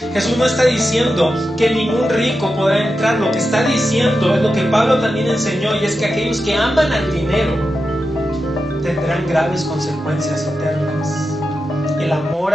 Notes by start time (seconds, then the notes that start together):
Already playing: F2
0.00 D4 F5
0.11 C4 A4
0.25 D3 E4 D5
0.39 E5
0.43 A4
0.52 F4
0.66 F3 D5
0.72 A4
0.80 E5
0.93 C4 E4
1.01 A4
1.07 E3 C4 D5
1.20 F4 F5
1.29 A4
1.34 E4
1.48 F4 A4
1.58 A4
1.62 D4 F5
1.75 C4
1.85 D3 E4 A4 D5
2.02 E5
2.14 F4 A4
2.30 F3 D5
2.43 A4 E5
2.57 C4 E4
2.70 E3 C4 D5
2.84 A2 A4 C5 E5
2.98 E4
3.12 A4 C5
3.25 D4 E5
3.39 C4 C5
3.53 D3 E4 C5
3.66 D5
3.70 C5
3.80 A4
3.93 A3 C5
3.99 C5
4.06 D5
4.21 C4 E4
4.27 C5
4.34 E3 C4 C5
4.48 A4 E5
4.56 C5
4.61 E4
4.75 A4
4.84 C5
4.89 D4 E5
5.02 C4
5.12 E4 C5
5.16 D3
5.30 D5
5.41 A4 C5
5.57 A3 C5
5.70 C5 D5
5.84 C4 E4
5.97 E3 C4 C5
6.11 C2 G4 A4 E5
6.25 E4
6.38 G4 A4
6.52 D4 E5
6.66 C4 A4
6.79 D3 E4 C5
6.93 D4 A4 D5
7.07 G4
7.20 G3 C5
7.25 A4
7.33 D5
7.48 C4 E4
7.54 A4
7.61 E3 C4 C5
7.75 G4 E5
7.83 A4
7.89 E4
8.02 G4
8.11 A4
8.15 D4 E5
8.30 C4
8.40 D3 E4 A4 C5
8.56 D4 D5
8.68 G4 A4
8.84 G3 C5
8.97 A4 D5
9.11 C4 E4
9.25 E3 C4 C5
9.38 G#2 G#4 G#5
9.52 D#4
9.65 G#4
9.78 D4 G#5
9.93 C4 G#4
10.06 D3 D#4 D5
10.20 D4 D#5
10.25 G#4
10.34 C4 G#4
10.47 G#3 D5
10.53 G#4
10.61 D#5
10.75 D4 D#4
10.81 G#4
10.88 D#3 C4 D5
11.01 G#4 G#5
11.09 G#4
11.16 D#4
11.29 G#4
11.38 G#4 G#5
11.43 D4
11.57 C4
11.67 G#4 D5
11.71 D3 D#4
11.84 D4 D#5
11.95 C4 G#4
12.11 G#3 D5
12.24 G#4 D#5